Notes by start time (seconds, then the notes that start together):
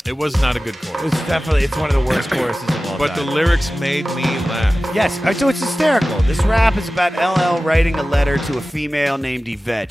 0.34 F3 F4, kick, ride, darbuka tek
0.56 darbuka tek
0.73 ride
0.95 darbuka tek
1.12 snare, ride, darbuka tek
1.34 ride, darbuka tek
1.51 kick, ride
1.72 darbuka tek
1.90 kick, ride, darbuka tek
2.11 snare, darbuka tek
2.29 ride
2.49 darbuka tek
2.68 snare, ride, darbuka tek
2.89 darbuka tek
3.07 ride
3.28 darbuka tek
3.45 kick, open hi-hat, darbuka tek
3.67 darbuka tek
3.85 ride
4.05 darbuka tek
4.23 snare, ride, darbuka tek
4.44 snare, darbuka tek
4.63 kick, ride
4.84 ride, darbuka tek
5.01 ride, darbuka tek
5.22 snare, darbuka tek
5.41 ride
5.62 darbuka tek
5.80 ride, darbuka tek
6.01 snare, darbuka tek
6.19 kick, ride
6.39 kick, darbuka tek
6.57 kick, ride, darbuka tek
6.77 darbuka tek
6.97 ride
7.17 darbuka tek
7.35 snare, ride, darbuka tek
7.56 ride, darbuka tek
7.75 kick, ride
7.94 darbuka tek
8.13 kick, ride, darbuka tek
8.34 snare, darbuka tek
8.53 ride